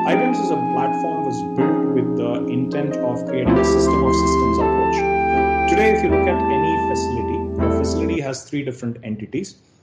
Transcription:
Already playing: synth keys F3 G#3 A3 C4 D4 F4 G4
0.08 synth keys F3 C4 C#4 D#4, flute G5
0.12 synth keys G#4
0.29 flute G#5
1.58 synth keys F3 C4 C#4 D#4
1.62 synth keys G#4
2.72 synth keys G#4 C5
2.91 synth keys C5 D#5
3.28 synth keys A#4 C#5
3.45 synth keys D2 F3 A3 C4 E4
3.50 synth keys F4
3.56 synth keys G4
3.86 flute C6
4.04 flute C6
4.58 synth keys D2 F3 A3 C4 E4, flute A5
4.62 synth keys A4
4.98 flute G5
5.33 synth keys D2 F3 A3 C4 E4
5.37 synth keys G4
6.08 synth keys E2 G3 A3 C4 E4, flute G5
6.12 synth keys G4
6.29 flute A5
7.58 synth keys E2 G3 A3 C4 E4
7.62 synth keys A4

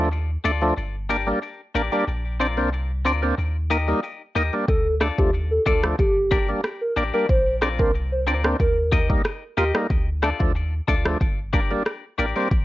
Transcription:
Already playing: sub bass D#2
0.44 sub bass D2, tonewheel organ A3 D4, clean electric guitar D4 F4 A4 D5
0.62 tonewheel organ F3 A3 D4
0.77 sub bass G1
1.09 tonewheel organ A#3 D4, clean electric guitar D4 G4 A#4 D5
1.27 tonewheel organ G3 A#3 D4
1.75 sub bass A1, tonewheel organ A#3 D4, clean electric guitar D4 G4 A#4 D5
1.92 tonewheel organ G3 A#3 D4, clean electric guitar D4 G4 A#4 D5
2.08 sub bass A#1
2.40 tonewheel organ C4 D4, clean electric guitar C4 F4 A#4 D5
2.57 sub bass C2, tonewheel organ A#3 C4 D4
3.05 sub bass D2, clean electric guitar C4 F4 A#4 D5, tonewheel organ C4 D4
3.22 tonewheel organ A#3 C4 D4
3.38 sub bass D#2
3.70 tonewheel organ A#3 D#4, clean electric guitar D#4 G4 A#4 D#5
3.88 tonewheel organ G3 A#3 D#4
4.35 sub bass D#2, tonewheel organ A#3 D#4, clean electric guitar D#4 G4 A#4 D#5
4.53 tonewheel organ G3 A#3 D4
4.68 sub bass D2, soft synth lead A4, kick
5.01 tonewheel organ A3 D4, clean electric guitar D4 F4 A4 D5, cross-stick
5.18 sub bass D#2, tonewheel organ F3 A3 D4, soft synth lead G4, kick
5.51 soft synth lead A4
5.66 sub bass D2, tonewheel organ A3 D4, clean electric guitar D4 F4 A4 D5, soft synth lead A4, kick
5.83 tonewheel organ F3 A3 D4, cross-stick
5.99 sub bass G1, soft synth lead G4, kick
6.31 tonewheel organ A#3 D4, clean electric guitar D4 G4 A#4 D5, kick
6.48 tonewheel organ G3 A#3 D4
6.64 cross-stick
6.81 soft synth lead A#4
6.96 sub bass A1, tonewheel organ A#3 D4, clean electric guitar D4 G4 A#4 D5
7.14 tonewheel organ G3 A#3 D4, clean electric guitar D4 G4 A#4 D5, soft synth lead A#4
7.29 sub bass A#1, soft synth lead C5, kick
7.61 tonewheel organ C4 D4, clean electric guitar C4 F4 A#4 D5, cross-stick
7.79 sub bass C2, tonewheel organ A#3 C4 D4, soft synth lead A#4, kick
8.12 soft synth lead C5
8.27 sub bass D2, clean electric guitar C4 F4 A#4 D5, tonewheel organ C4 D4, soft synth lead C5
8.44 tonewheel organ A#3 C4 D4, cross-stick
8.60 sub bass D#2, soft synth lead A#4, kick
8.92 tonewheel organ A#3 D#4, clean electric guitar D#4 G4 A#4 D#5, kick
9.10 tonewheel organ G3 A#3 D#4, kick
9.25 cross-stick
9.57 sub bass D#2, tonewheel organ A#3 F4, clean electric guitar D#4 G4 A#4 D#5, soft synth lead G4
9.75 tonewheel organ G3 A#3 D#4, cross-stick
9.90 sub bass D2, kick
10.22 tonewheel organ A3 D4, clean electric guitar D4 F4 A4 D5, cross-stick
10.40 sub bass D#2, tonewheel organ F3 A3 D4, kick
10.88 sub bass D2, tonewheel organ A3 D4, clean electric guitar D4 F4 A4 D5, kick
11.05 tonewheel organ F3 A3 D4, cross-stick
11.21 sub bass G1, kick
11.53 tonewheel organ A#3 D4, clean electric guitar D4 G4 A#4 D5, kick
11.70 tonewheel organ G3 A#3 D4
11.86 cross-stick
12.18 sub bass A1, tonewheel organ A#3 D4, clean electric guitar D4 G4 A#4 D5
12.35 tonewheel organ G3 A#3 C4, clean electric guitar D4 G4 A#4 D5
12.51 sub bass A#1, kick

